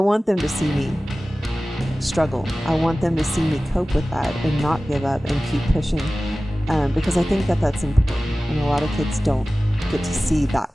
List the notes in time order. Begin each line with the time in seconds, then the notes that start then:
0.40 C1 C2, kick, china
0.75 C1 C2
1.09 C1 C2, china
1.43 A#1 A#2, kick
1.77 C1 C2, snare, china
2.12 C1 C2
2.46 A#2, kick, china
2.50 A#1
2.82 C1 C2
3.19 C1 C2, kick, china
3.53 C1 C2
3.90 C1 C2, china
4.24 A#1 A#2, kick
4.59 C1 C2, snare, china
4.93 C1 C2
5.28 A#1 A#2, kick, china
5.63 C1 C2
5.99 G#1 G#2, kick, china
6.31 G#1 G#2
6.36 G#2
6.67 G#1 G#2, china
6.73 G#2
7.04 F1 F2, kick
7.37 G#1 G#2, snare, china
7.73 G#1 G#2
8.08 A#1 A#2, kick, china
8.78 G#1 G#2, kick, china
9.12 G#1 G#2
9.46 G#1 G#2, china
9.82 F1 F2, kick
10.16 G#1 G#2, snare, china
10.50 G#1 G#2